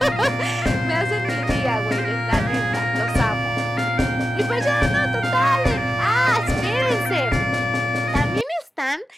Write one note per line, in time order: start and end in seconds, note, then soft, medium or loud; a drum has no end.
0.00 8.41 A#2 medium
0.00 8.41 A#3 medium
0.00 0.12 D#5 medium
0.00 snare soft
0.12 0.16 F5 medium
0.16 0.23 D#5 medium
0.23 0.62 D5 medium
0.23 snare medium
0.45 snare soft
0.62 1.25 C5 medium
0.62 0.66 F5 medium
0.62 concert bass drum medium
0.62 snare medium
1.08 snare soft
1.25 1.43 A#4 medium
1.25 1.29 D5 medium
1.25 snare medium
1.43 1.50 D#5 medium
1.49 1.92 D5 medium
1.49 concert bass drum soft
1.49 snare medium
1.91 1.98 A#4 medium
1.91 snare medium
1.98 2.05 C5 medium
2.05 2.32 A#4 medium
2.32 2.38 G#4 medium
2.32 concert bass drum medium
2.32 snare medium
2.38 2.47 G4 medium
2.47 2.74 G#4 medium
2.53 snare medium
2.74 3.08 A#4 medium
2.74 snare medium
2.95 snare medium
3.08 3.15 D#5 medium
3.15 3.77 D5 loud
3.15 concert bass drum medium
3.15 snare medium
3.57 snare medium
3.77 3.98 F5 medium
3.77 snare medium
3.98 4.52 G5 medium
3.98 concert bass drum soft
3.98 snare medium
4.20 snare medium
4.40 snare medium
4.52 4.61 A#5 medium
4.52 4.56 C6 medium
4.61 4.81 G#5 loud
4.61 snare medium
4.81 5.23 G5 loud
4.81 concert bass drum medium
4.81 snare medium
5.03 snare soft
5.23 5.44 F5 loud
5.23 snare medium
5.44 5.64 D#5 loud
5.44 snare soft
5.64 5.71 D5 medium
5.64 concert bass drum medium
5.64 snare medium
5.71 5.78 C5 medium
5.78 6.05 D5 loud
6.05 6.26 F5 loud
6.05 snare soft
6.26 6.43 D#5 loud
6.26 snare medium
6.43 6.47 F5 medium
6.47 6.64 D5 medium
6.47 concert bass drum soft
6.47 snare medium
6.64 6.69 D#5 medium
6.69 6.82 D5 loud
6.82 6.89 C5 medium
6.82 6.86 F5 medium
6.89 7.05 D5 loud
6.89 snare medium
7.05 7.10 G5 medium
7.10 7.32 F5 medium
7.32 8.08 D5 medium
7.32 concert bass drum medium
7.32 snare medium
7.53 snare medium
7.74 snare medium
7.95 snare medium
8.08 8.15 D#5 medium
8.15 8.41 D5 medium
8.15 concert bass drum medium
8.15 snare medium
8.36 snare medium